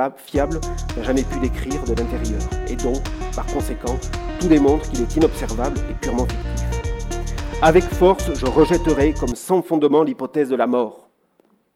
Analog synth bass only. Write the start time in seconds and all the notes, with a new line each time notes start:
0.35 D#1
1.44 A#1
1.71 D#1
1.86 A#1
2.52 D#1
3.87 A#1
4.02 D#1
4.41 D#1
4.68 D#1
5.76 D#1
6.03 D#1
6.18 A#1
6.84 D#1
8.19 A#1
8.34 D#1
8.73 D#1
9.00 D#1